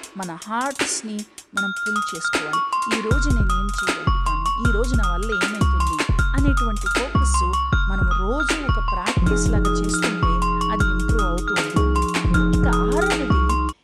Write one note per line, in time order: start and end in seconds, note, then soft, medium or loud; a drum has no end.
0.03 closed hi-hat medium
0.23 closed hi-hat medium
0.42 closed hi-hat medium
0.61 closed hi-hat medium
0.66 closed hi-hat medium
0.71 closed hi-hat medium
0.75 closed hi-hat medium
0.80 clap loud
0.80 closed hi-hat medium
1.19 closed hi-hat medium
1.38 closed hi-hat medium
1.57 1.93 F6 loud
1.57 closed hi-hat medium
1.76 closed hi-hat soft
1.86 closed hi-hat medium
1.96 2.23 D#6 medium
1.96 closed hi-hat medium
2.02 closed hi-hat medium
2.08 closed hi-hat medium
2.15 closed hi-hat medium
2.25 2.52 F6 medium
2.34 clap loud
2.34 closed hi-hat medium
2.53 2.69 C#6 medium
2.53 closed hi-hat medium
2.73 3.09 C6 medium
2.73 closed hi-hat soft
2.82 closed hi-hat medium
2.92 clap medium
2.92 closed hi-hat medium
3.11 3.29 F1 loud
3.11 3.47 F6 medium
3.11 closed hi-hat medium
3.30 3.39 F1 loud
3.30 closed hi-hat medium
3.40 3.77 F1 loud
3.49 3.77 D#6 medium
3.49 closed hi-hat medium
3.69 closed hi-hat medium
3.73 closed hi-hat medium
3.78 4.05 F6 medium
3.78 closed hi-hat medium
3.83 closed hi-hat medium
3.88 clap loud
3.88 closed hi-hat medium
4.07 4.63 F1 loud
4.07 4.23 C#6 medium
4.26 4.43 C6 medium
4.26 closed hi-hat medium
4.46 4.62 C#6 medium
4.46 closed hi-hat medium
4.65 4.86 F1 loud
4.65 5.01 F6 loud
4.65 closed hi-hat medium
4.84 4.93 G1 loud
4.84 closed hi-hat medium
4.94 5.31 F1 medium
4.94 closed hi-hat medium
5.03 5.30 D#6 medium
5.03 closed hi-hat medium
5.23 closed hi-hat medium
5.32 5.59 F6 medium
5.42 clap loud
5.42 closed hi-hat medium
5.48 closed hi-hat medium
5.55 closed hi-hat medium
5.61 5.89 C2 loud
5.61 5.77 C#6 medium
5.61 closed hi-hat medium
5.80 6.16 C6 medium
5.80 closed hi-hat medium
5.87 closed hi-hat medium
5.93 closed hi-hat medium
5.99 clap medium
5.99 closed hi-hat medium
6.09 6.18 D#1 loud
6.19 6.37 F1 loud
6.19 6.55 F6 loud
6.19 closed hi-hat medium
6.38 6.47 F1 loud
6.38 closed hi-hat medium
6.48 6.97 F1 loud
6.57 6.84 D#6 medium
6.57 closed hi-hat medium
6.76 closed hi-hat medium
6.81 closed hi-hat medium
6.86 7.13 F6 medium
6.86 closed hi-hat medium
6.91 closed hi-hat medium
6.96 7.14 G#1 medium
6.96 clap loud
6.96 closed hi-hat medium
7.15 7.70 C2 loud
7.15 7.31 C#6 medium
7.34 7.50 C6 medium
7.34 closed hi-hat medium
7.53 7.69 C#6 medium
7.53 closed hi-hat medium
7.73 8.00 F1 loud
7.73 8.09 F6 loud
8.01 8.66 F1 loud
8.11 8.38 D#6 medium
8.40 8.67 F6 medium
8.49 clap loud
8.69 8.96 D#1 loud
8.69 8.85 C#6 medium
8.88 9.24 C6 medium
9.07 clap medium
9.17 9.26 F1 loud
9.22 11.70 F3 medium
9.26 9.45 F1 loud
9.26 11.72 D#4 medium
9.26 9.63 F6 medium
9.26 closed hi-hat medium
9.30 11.74 G#4 medium
9.46 9.55 F1 loud
9.46 closed hi-hat medium
9.55 9.92 F1 loud
9.65 9.92 D#6 medium
9.65 closed hi-hat medium
9.84 closed hi-hat medium
9.89 closed hi-hat medium
9.94 10.21 F6 medium
9.94 closed hi-hat medium
9.99 closed hi-hat medium
10.03 clap loud
10.03 closed hi-hat medium
10.23 10.78 F1 loud
10.23 10.39 C#6 medium
10.42 10.58 C6 medium
10.42 closed hi-hat medium
10.61 10.77 C#6 medium
10.61 closed hi-hat medium
10.80 11.01 F1 loud
10.80 11.16 F6 loud
10.80 closed hi-hat medium
10.99 11.09 G1 loud
10.99 closed hi-hat medium
11.09 11.46 F1 loud
11.09 closed hi-hat medium
11.19 11.46 D#6 medium
11.19 closed hi-hat medium
11.38 closed hi-hat medium
11.48 11.75 F6 medium
11.57 clap loud
11.57 closed hi-hat medium
11.64 closed hi-hat medium
11.70 12.29 F3 medium
11.70 closed hi-hat medium
11.76 12.04 C2 loud
11.76 12.33 D#4 soft
11.76 12.35 G#4 medium
11.76 11.92 C#6 medium
11.76 closed hi-hat medium
11.96 12.32 C6 medium
11.96 closed hi-hat medium
12.02 closed hi-hat medium
12.08 closed hi-hat medium
12.15 clap medium
12.15 closed hi-hat medium
12.24 12.33 D#1 loud
12.30 12.53 F1 loud
12.30 13.73 F3 medium
12.34 13.73 D#4 medium
12.34 12.70 F6 loud
12.34 closed hi-hat medium
12.39 13.73 G#4 medium
12.53 12.63 F1 loud
12.53 closed hi-hat medium
12.63 13.13 F1 loud
12.73 13.00 D#6 medium
12.73 closed hi-hat medium
12.92 closed hi-hat medium
12.97 closed hi-hat medium
13.01 13.29 F6 medium
13.01 closed hi-hat medium
13.06 closed hi-hat medium
13.11 13.29 G#1 loud
13.11 clap loud
13.11 closed hi-hat medium
13.30 13.73 C2 loud
13.30 13.46 C#6 medium
13.49 13.66 C6 medium
13.49 closed hi-hat medium
13.69 13.73 C#6 medium
13.69 closed hi-hat medium